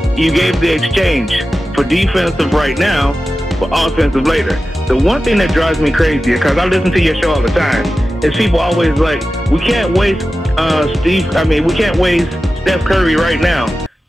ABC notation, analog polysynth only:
X:1
M:4/4
L:1/16
Q:1/4=121
K:Bbm
V:1 name="Analog polysynth"
[B,DFB]3 [B,DFB]2 z [B,DFB]2 [B,DFB]3 [B,DFB]3 [B,DFB]2 | [=A,CF=A]3 [A,CFA]2 z [A,CFA]2 [A,CFA]3 [A,CFA]3 [A,CFA]2 | [B,EGB]3 [B,EGB]2 z [B,EGB]2 [B,EGB]3 [B,EGB]3 [B,EGB]2 | [B,DGB]3 [B,DGB]2 z [B,DGB]2 [CEAc]2 [CEAc]2 z [CEAc] [CEAc]2 |
[B,DFB]3 [B,DFB]2 z [B,DFB]2 [B,DFB]3 [B,DFB]3 [B,DFB]2 | [=A,CF=A]3 [A,CFA]2 z [A,CFA]2 [A,CFA]3 [A,CFA]3 [A,CFA]2 | [B,EGB]3 [B,EGB]2 z [B,EGB]2 [B,EGB]3 [B,EGB]3 [B,EGB]2 |]